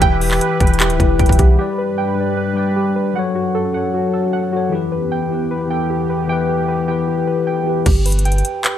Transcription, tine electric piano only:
Already playing: G4 B4
0.00 E3 E4 G4
0.05 B4
0.67 E3 E4 G4
0.73 B4
0.98 E3 E4 G4
1.03 B4
1.19 E5
1.39 F#5
1.56 G3 G4 B4
1.61 D5
2.15 G3 G4 B4
2.20 D5
2.54 G3 G4 B4
2.59 D5
3.13 F#3 F#4 A4
3.19 C#5
3.71 F#3 F#4 A4
3.77 C#5
4.51 F#3 F#4 A4
4.56 C#5
4.69 E3 E4 G4
4.75 B4
5.28 E3 E4 G4
5.34 B4
5.67 E3 E4 G4
5.73 A4
6.27 E3 E4 G4
6.32 B4
6.85 E3 E4 G4
6.91 B4
7.64 E3 E4 G4
7.69 B4

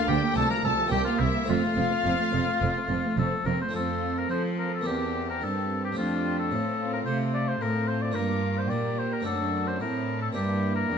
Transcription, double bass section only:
0.08 D2
0.36 C2
0.64 C2
0.91 C2
1.20 C2
1.49 F1
1.77 F1
2.05 F1
2.33 F1
2.62 F1
2.90 F1
3.18 F1
3.46 F1

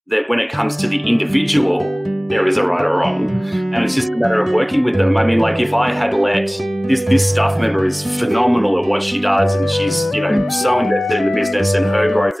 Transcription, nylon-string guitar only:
0.53 D3
0.78 G3
1.04 A3
1.29 G3
1.55 B3
1.80 G4
2.05 G3
2.30 G4
2.55 B3
2.79 D3
3.04 F#3
3.28 G3
3.52 F#3
3.76 C4
4.00 F#4
4.24 F#3
4.46 F#4
4.71 C4
4.94 G2
5.17 D3
5.39 E3
5.64 D3
5.87 B3
6.12 G4
6.34 G3
6.59 G4
6.84 B3
7.06 G2
7.31 D3
7.55 E3
7.78 D3
8.05 B3
8.31 G4
8.57 G3
8.83 G4
9.11 B3
9.38 G2
9.62 D3
9.88 E3
10.12 D3
10.36 B3
10.61 G4
10.84 G3
11.09 G4
11.33 B3
11.59 G2
11.84 G3
12.09 A3

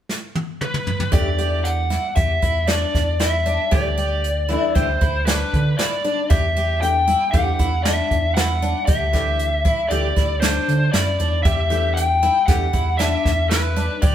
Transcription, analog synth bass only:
1.13 E2
2.17 E2
2.43 E2
2.95 E2
3.72 D2
4.76 D2
5.02 D2
5.54 D3
6.31 E2
7.34 E2
7.60 E2
8.11 E2
8.88 D2
9.91 D2
10.17 D2
10.68 D3
10.94 F#2
11.19 E2
11.45 E2
12.48 E2
12.74 E2
13.26 E2
14.03 D2

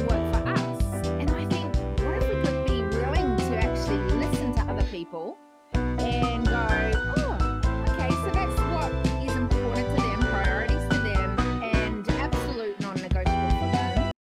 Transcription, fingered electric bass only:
0.10 E2
0.44 B2
0.80 G2
1.02 E2
1.38 G2
1.74 B1
1.98 C2
2.32 D2
2.68 E2
2.92 D2
3.27 C2
3.38 E2
3.62 B1
3.86 B1
4.22 G1
4.57 F#1
5.74 B1
6.10 B1
6.45 C2
6.69 B1
7.04 A1
7.16 B1
7.39 G#1
7.63 A1
7.99 E2
8.34 C2
8.57 A1
8.92 C2
9.27 F#1
9.51 G1
9.87 A1
10.21 B1
10.69 A1
10.91 G1
11.15 A#1
11.38 B1
11.74 B1
12.09 B1
12.33 B1
13.27 E2
13.61 F#2
13.97 G2

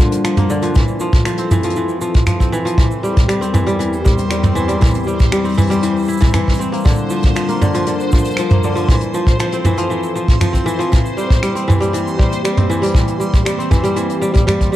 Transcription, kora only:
Already playing: D3 A#3
0.00 F3
0.24 F3
0.37 A#3
0.50 D3
0.62 F3
0.75 E3
1.01 F3
1.26 F3
1.38 C4
1.51 E3
1.64 F3
1.76 E3
2.01 F3
2.27 F3
2.40 C4
2.52 E3
2.65 F3
2.78 E3
3.03 G3
3.28 G3
3.41 C4
3.54 E3
3.67 G3
3.79 E3
4.04 G3
4.31 G3
4.43 C4
4.55 E3
4.68 G3
4.81 E3
5.07 G3
5.32 G3
5.44 C4
5.57 E3
5.70 G3
5.83 E3
6.08 E4
6.21 E3
6.34 E3
6.59 C4
6.72 A#3
6.85 D3
7.10 F3
7.35 F3
7.49 A#3
7.61 D3
7.74 F3
7.87 D3
8.13 F3
8.39 F3
8.51 A#3
8.64 D3
8.75 F3
8.90 E3
9.14 F3
9.39 F3
9.53 C4
9.66 E3
9.78 F3
9.90 E3
10.15 F3
10.41 F3
10.53 C4
10.66 E3
10.79 F3
10.92 E3
11.17 G3
11.43 G3
11.55 C4
11.68 E3
11.80 G3
11.93 E3
12.19 G3
12.44 G3
12.57 C4
12.70 E3
12.82 G3
12.95 E3
13.20 G3
13.45 G3
13.58 C4
13.71 E3
13.84 G3
13.96 E3
14.21 G3
14.34 G3
14.47 G3
14.72 G3

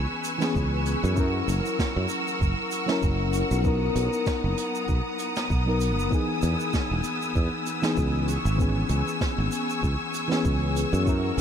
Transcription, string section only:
Already playing: B4 G#5 C#6 E6
1.18 A#4 F#5 E6
3.64 B3 A#5 D#6
6.12 G#5 E6
8.29 G#5 C#6
11.06 A#4 F#5

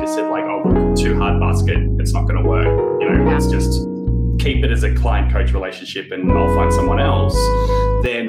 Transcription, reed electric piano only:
Already playing: F#3 B3 A#4
0.64 F#3 B3
0.70 C#4 E4
0.76 G#4
2.44 E4 G#4
2.66 G#4 B4
2.78 F#4 A#4
3.01 E4 G#4
3.09 F#3 B3
3.14 C#4 D#4
3.20 G#4
3.26 A#4
6.23 F#3 B3
6.29 C#4 E4
6.34 G#4

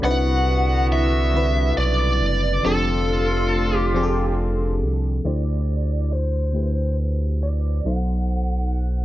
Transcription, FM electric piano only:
0.02 C3 C4 D4 D#4 B4
0.11 E4
1.34 D3 C4 D4 E4 B4
2.63 F3 C4 D4 G4 A4
3.94 F3 C4 D4 G4 G#4
4.03 A4
5.24 D3 A3 E4 G4 C5
6.53 D3 A3 E4 G4 B4
6.62 C5
7.84 B2 F#3 D#4 A4 C5

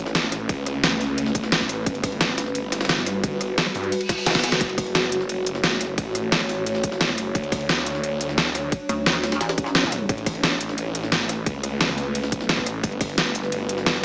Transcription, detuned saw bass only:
Already playing: A1
0.49 C#2
1.35 B1
1.69 A1
1.86 G1
3.24 G1
3.75 G2
4.61 F#1
5.98 A1
6.84 G1
7.18 F#1
7.35 D2
10.09 A1
11.46 C#2
12.32 B1
12.66 A1
12.84 G1

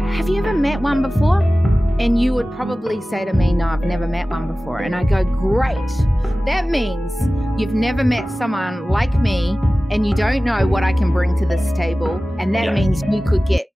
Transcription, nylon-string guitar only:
Already playing: E3 G#3 D#4 F#4
0.43 F#4
0.67 G#3
0.92 F#4
1.16 G#3
1.40 E3 F#4
1.64 G#3
1.88 F#4
2.36 F#4
2.61 G#3
2.85 F#4
3.09 G#3
3.33 E3 D#4
3.82 G#3
4.30 B3
4.79 G#3
5.27 B3
5.75 C#4
5.99 D#4
6.23 A3
6.47 B3
7.20 A2 D#4
8.17 C#4
9.14 C#4
9.62 D#4
10.11 C#4
10.59 C#3
11.08 C#3 E4
11.56 G#3
12.05 A3
12.29 B3
12.53 G#3
13.02 B3
13.50 E4

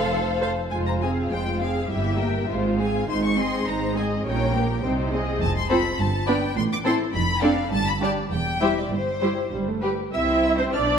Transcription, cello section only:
Already playing: F2
0.72 F2
1.32 F2
1.91 G2
2.49 G#2
3.09 G#2
3.67 G#2
4.26 A#2
4.84 C3
5.42 F2
5.99 G2
6.57 A2
7.14 F2
7.72 G2
8.30 E2
8.91 G2
9.53 G2
10.13 E4
10.57 C4
10.72 D4

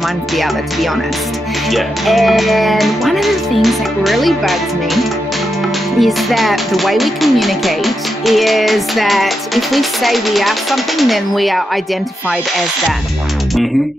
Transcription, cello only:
0.08 D3
0.29 D3
0.39 D3
0.50 A3
0.60 D3
0.71 D3
0.81 D3
0.92 A3
1.02 D3
1.13 D3
1.23 A#3
1.34 D3
1.44 A3
1.55 D3
1.65 A3
1.76 D3
1.86 D3
1.97 G3
2.81 D4
2.91 D3
3.01 D4
3.12 D3
3.22 D4
3.33 D3
3.43 D3
3.64 D3
3.75 D3
3.85 D4
3.96 D3
4.06 D3
4.17 D3
4.27 D4
4.38 D3
4.48 D3
4.59 E4
4.69 D3
4.80 D4
4.90 D3
5.01 A3
5.11 D3
5.22 D3
5.32 G3
6.16 A3
6.27 D3
6.37 A3
6.48 D3
6.58 A3
6.69 D3
6.79 D3
7.00 A3
7.11 D3
7.21 A3
7.32 D3
7.42 A3
7.53 D3
7.63 D3
7.84 A3
7.95 D3
8.05 A3
8.16 D3
8.26 A3
8.37 D3
8.47 D3
8.68 A3
8.79 D3
8.89 A3
9.00 D3
9.10 A3
9.21 D3
9.31 D3
9.52 A3
9.62 D3
9.73 A3
9.83 D3
9.94 A3
10.04 D3
10.15 A3
10.25 D3
10.36 A3
10.46 D3
10.57 A3
10.67 D3
10.78 A3
10.88 D3
10.99 A3
11.09 D3

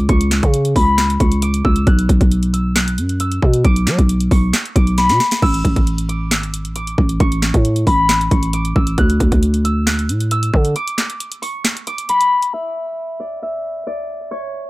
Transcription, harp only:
Already playing: D6 E6
0.09 C#6
0.76 B5
1.20 C#6
1.42 D6
1.65 E6
1.87 F#6
2.53 E6
2.76 F#6
3.20 E6
3.64 D6
4.31 C#6
4.76 D6
4.98 B5
5.42 E6
6.09 D6
6.31 E6
6.76 D6
7.20 C#6
7.87 B5
8.31 C#6
8.54 D6
8.76 E6
8.98 F#6
9.65 E6
9.87 F#6
10.31 E6
10.76 D6
11.42 C#6
11.87 D6
12.09 B5
12.54 E5
13.20 D5
13.43 E5
13.87 D5
14.31 C#5

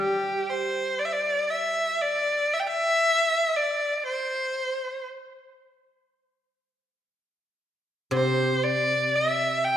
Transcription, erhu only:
0.00 G4
0.50 C5
0.99 D5
1.05 E5
1.13 D5
1.50 E5
2.02 D5
2.54 E5
2.60 G5
2.67 E5
3.56 D5
4.07 C5
8.14 C5
8.64 D5
9.15 E5
9.65 G5

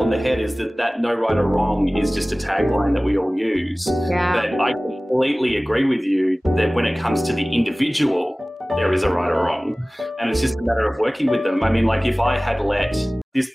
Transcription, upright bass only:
0.01 C#2
0.33 C#2
1.29 F#1
2.58 B1
3.55 F2
3.87 E2
5.49 D2
6.45 E2
8.71 F2
9.04 E2
10.33 C#2
10.65 C#2
11.61 F#1
12.80 A1
12.91 B1

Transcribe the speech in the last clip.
on the head. Is that that no right or wrong is just a tagline that we all use. Yeah. But I completely agree with you that when it comes to the individual, there is a right or wrong. And it's just a matter of working with them. I mean, like if I had let this